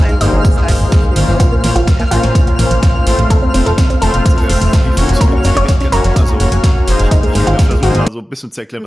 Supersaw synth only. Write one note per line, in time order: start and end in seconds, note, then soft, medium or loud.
0.21 0.31 G#2 loud
0.21 0.31 A#3 medium
0.21 0.31 D#4 medium
0.21 0.31 G#4 medium
0.21 0.31 C5 loud
0.33 0.66 G#2 medium
0.33 0.66 A#3 medium
0.33 0.66 D#4 medium
0.33 0.66 G#4 medium
0.33 0.66 C5 medium
0.69 1.13 G#2 medium
0.69 1.13 A#3 medium
0.69 1.13 D#4 medium
0.69 1.13 G#4 medium
0.69 1.13 C5 medium
1.16 1.61 A#2 medium
1.16 1.61 A#3 medium
1.16 1.61 C#4 medium
1.16 1.61 F4 medium
1.16 1.61 C5 loud
1.64 1.75 A#2 medium
1.64 1.75 A#3 medium
1.64 1.75 C#4 medium
1.64 1.75 F4 medium
1.64 1.75 C5 medium
2.11 2.22 A#2 loud
2.11 2.22 A#3 medium
2.11 2.22 C#4 medium
2.11 2.22 F4 medium
2.11 2.22 C5 loud
2.23 2.56 A#2 medium
2.23 2.56 A#3 medium
2.23 2.56 C#4 medium
2.23 2.56 F4 medium
2.23 2.56 C5 medium
2.59 3.04 A#2 medium
2.59 3.04 A#3 medium
2.59 3.04 C#4 medium
2.59 3.04 F4 medium
2.59 3.04 C5 medium
3.07 3.51 A3 medium
3.07 3.51 C4 medium
3.07 3.51 F4 medium
3.07 3.51 C5 medium
3.54 3.66 A3 medium
3.54 3.66 C4 medium
3.54 3.66 F4 medium
3.54 3.66 C5 medium
4.02 4.12 A3 loud
4.02 4.12 C4 medium
4.02 4.12 F4 medium
4.02 4.12 C5 loud
4.14 4.47 A3 medium
4.14 4.47 C4 medium
4.14 4.47 F4 medium
4.14 4.47 C5 medium
4.49 4.94 A3 medium
4.49 4.94 C4 medium
4.49 4.94 F4 medium
4.49 4.94 C5 medium
4.97 5.42 A#3 medium
4.97 5.42 C#4 medium
4.97 5.42 F#4 medium
4.97 5.42 C#5 loud
5.45 5.56 A#3 medium
5.45 5.56 C#4 medium
5.45 5.56 F#4 medium
5.45 5.56 C#5 medium
5.92 6.02 A#3 loud
5.92 6.03 C#4 medium
5.92 6.03 F#4 medium
5.92 6.02 C#5 loud
6.04 6.37 A#3 medium
6.04 6.37 C#4 medium
6.04 6.37 F#4 medium
6.04 6.37 C#5 medium
6.40 6.85 A#3 medium
6.40 6.85 C#4 medium
6.40 6.85 F#4 medium
6.40 6.85 C#5 medium
6.88 7.32 G#2 medium
6.88 7.32 A#3 medium
6.88 7.32 D#4 medium
6.88 7.32 G#4 medium
6.88 7.32 C5 loud
7.35 7.47 G#2 medium
7.35 7.47 A#3 medium
7.35 7.47 D#4 medium
7.35 7.47 G#4 medium
7.35 7.47 C5 medium
7.83 7.93 G#2 loud
7.83 7.93 A#3 medium
7.83 7.93 D#4 medium
7.83 7.93 G#4 medium
7.83 7.93 C5 loud
7.95 8.08 G#2 medium
7.95 8.08 A#3 medium
7.95 8.08 D#4 medium
7.95 8.08 G#4 medium
7.95 8.08 C5 medium